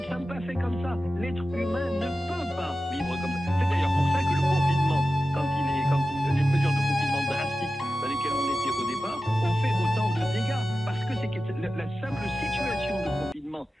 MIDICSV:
0, 0, Header, 1, 3, 480
1, 0, Start_track
1, 0, Key_signature, 3, "minor"
1, 0, Tempo, 970874
1, 276, Time_signature, 3, 2, 24, 8
1, 1720, Tempo, 940439
1, 3160, Tempo, 1003344
1, 4120, Tempo, 953895
1, 6644, End_track
2, 0, Start_track
2, 0, Title_t, "Violin"
2, 0, Program_c, 0, 40
2, 754, Note_on_c, 0, 73, 49
2, 996, Note_on_c, 0, 77, 50
2, 1003, Note_off_c, 0, 73, 0
2, 1241, Note_on_c, 0, 78, 56
2, 1248, Note_off_c, 0, 77, 0
2, 1482, Note_on_c, 0, 80, 59
2, 1489, Note_off_c, 0, 78, 0
2, 1720, Note_on_c, 0, 81, 74
2, 1728, Note_off_c, 0, 80, 0
2, 2683, Note_off_c, 0, 81, 0
2, 2686, Note_on_c, 0, 81, 63
2, 3162, Note_on_c, 0, 80, 80
2, 3169, Note_off_c, 0, 81, 0
2, 3879, Note_on_c, 0, 85, 67
2, 3886, Note_off_c, 0, 80, 0
2, 4594, Note_off_c, 0, 85, 0
2, 4597, Note_on_c, 0, 81, 72
2, 5061, Note_off_c, 0, 81, 0
2, 5073, Note_on_c, 0, 78, 61
2, 5543, Note_off_c, 0, 78, 0
2, 6028, Note_on_c, 0, 80, 72
2, 6511, Note_on_c, 0, 78, 52
2, 6518, Note_off_c, 0, 80, 0
2, 6644, Note_off_c, 0, 78, 0
2, 6644, End_track
3, 0, Start_track
3, 0, Title_t, "Harp"
3, 0, Program_c, 1, 46
3, 0, Note_on_c, 1, 41, 35
3, 0, Note_on_c, 1, 59, 31
3, 0, Note_on_c, 1, 68, 26
3, 0, Note_on_c, 1, 71, 29
3, 36, Note_on_c, 1, 53, 28
3, 265, Note_off_c, 1, 41, 0
3, 271, Note_on_c, 1, 41, 43
3, 506, Note_off_c, 1, 53, 0
3, 512, Note_on_c, 1, 53, 35
3, 748, Note_off_c, 1, 68, 0
3, 753, Note_on_c, 1, 68, 32
3, 755, Note_on_c, 1, 73, 33
3, 987, Note_off_c, 1, 59, 0
3, 993, Note_on_c, 1, 59, 32
3, 1228, Note_off_c, 1, 68, 0
3, 1230, Note_off_c, 1, 73, 0
3, 1233, Note_on_c, 1, 68, 32
3, 1236, Note_on_c, 1, 73, 33
3, 1473, Note_off_c, 1, 53, 0
3, 1479, Note_on_c, 1, 53, 33
3, 1714, Note_on_c, 1, 42, 45
3, 1730, Note_off_c, 1, 71, 0
3, 1736, Note_off_c, 1, 41, 0
3, 1736, Note_off_c, 1, 68, 0
3, 1738, Note_off_c, 1, 53, 0
3, 1738, Note_off_c, 1, 59, 0
3, 1958, Note_on_c, 1, 49, 36
3, 2195, Note_off_c, 1, 73, 0
3, 2199, Note_on_c, 1, 66, 34
3, 2201, Note_on_c, 1, 73, 35
3, 2440, Note_on_c, 1, 57, 38
3, 2671, Note_off_c, 1, 66, 0
3, 2674, Note_off_c, 1, 73, 0
3, 2677, Note_on_c, 1, 66, 31
3, 2680, Note_on_c, 1, 73, 35
3, 2919, Note_off_c, 1, 49, 0
3, 2926, Note_on_c, 1, 49, 37
3, 3158, Note_on_c, 1, 44, 45
3, 3175, Note_off_c, 1, 42, 0
3, 3175, Note_off_c, 1, 66, 0
3, 3176, Note_off_c, 1, 57, 0
3, 3179, Note_off_c, 1, 49, 0
3, 3383, Note_on_c, 1, 56, 39
3, 3619, Note_off_c, 1, 73, 0
3, 3625, Note_on_c, 1, 65, 37
3, 3626, Note_on_c, 1, 73, 42
3, 3880, Note_on_c, 1, 59, 39
3, 4109, Note_off_c, 1, 65, 0
3, 4114, Note_off_c, 1, 73, 0
3, 4115, Note_on_c, 1, 65, 35
3, 4120, Note_on_c, 1, 73, 38
3, 4354, Note_off_c, 1, 56, 0
3, 4360, Note_on_c, 1, 56, 38
3, 4598, Note_on_c, 1, 45, 51
3, 4615, Note_off_c, 1, 65, 0
3, 4616, Note_off_c, 1, 59, 0
3, 4617, Note_off_c, 1, 44, 0
3, 4617, Note_off_c, 1, 56, 0
3, 4838, Note_on_c, 1, 54, 38
3, 5074, Note_off_c, 1, 73, 0
3, 5077, Note_on_c, 1, 66, 40
3, 5080, Note_on_c, 1, 73, 40
3, 5318, Note_on_c, 1, 57, 38
3, 5549, Note_off_c, 1, 66, 0
3, 5550, Note_off_c, 1, 73, 0
3, 5554, Note_on_c, 1, 66, 34
3, 5557, Note_on_c, 1, 73, 37
3, 5784, Note_off_c, 1, 54, 0
3, 5790, Note_on_c, 1, 54, 37
3, 6030, Note_on_c, 1, 35, 50
3, 6047, Note_off_c, 1, 45, 0
3, 6049, Note_off_c, 1, 73, 0
3, 6259, Note_off_c, 1, 66, 0
3, 6264, Note_on_c, 1, 66, 37
3, 6269, Note_on_c, 1, 74, 39
3, 6513, Note_on_c, 1, 37, 43
3, 6533, Note_off_c, 1, 74, 0
3, 6534, Note_off_c, 1, 35, 0
3, 6644, Note_off_c, 1, 37, 0
3, 6644, Note_off_c, 1, 54, 0
3, 6644, Note_off_c, 1, 57, 0
3, 6644, Note_off_c, 1, 66, 0
3, 6644, End_track
0, 0, End_of_file